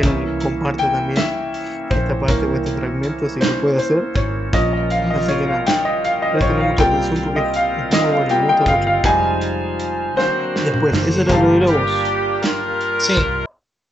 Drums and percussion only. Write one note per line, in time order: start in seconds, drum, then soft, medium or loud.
0.03 kick loud
0.03 closed hi-hat medium
0.40 closed hi-hat soft
0.78 closed hi-hat soft
1.16 snare medium
1.16 closed hi-hat medium
1.54 closed hi-hat soft
1.91 kick medium
1.91 closed hi-hat soft
2.28 kick loud
2.28 closed hi-hat medium
2.66 closed hi-hat medium
3.03 closed hi-hat soft
3.41 snare loud
3.41 closed hi-hat medium
3.79 closed hi-hat soft
4.16 kick medium
4.16 closed hi-hat soft
4.53 kick loud
4.53 closed hi-hat medium
4.90 closed hi-hat medium
5.28 closed hi-hat medium
5.67 snare medium
5.67 closed hi-hat medium
6.04 closed hi-hat soft
6.41 kick medium
6.41 closed hi-hat soft
6.78 kick loud
6.78 closed hi-hat medium
7.16 closed hi-hat soft
7.54 closed hi-hat soft
7.91 snare loud
7.91 closed hi-hat medium
8.29 closed hi-hat soft
8.66 kick medium
8.66 closed hi-hat soft
9.04 kick loud
9.04 closed hi-hat medium
9.41 closed hi-hat soft
9.79 closed hi-hat medium
10.19 snare medium
10.56 snare medium
10.74 mid tom medium
10.93 snare medium
11.29 kick medium
11.29 closed hi-hat medium
11.67 closed hi-hat soft
12.05 closed hi-hat soft
12.43 snare medium
12.43 closed hi-hat medium
12.81 closed hi-hat soft
13.17 kick medium
13.17 closed hi-hat soft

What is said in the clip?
él comparta también esta parte o este fragmento si lo puede hacer. Así que nada, préstenle mucha atención porque es, es muy bueno, me gusta mucho. Después, eso era Eh, lo de Lobos. Sí.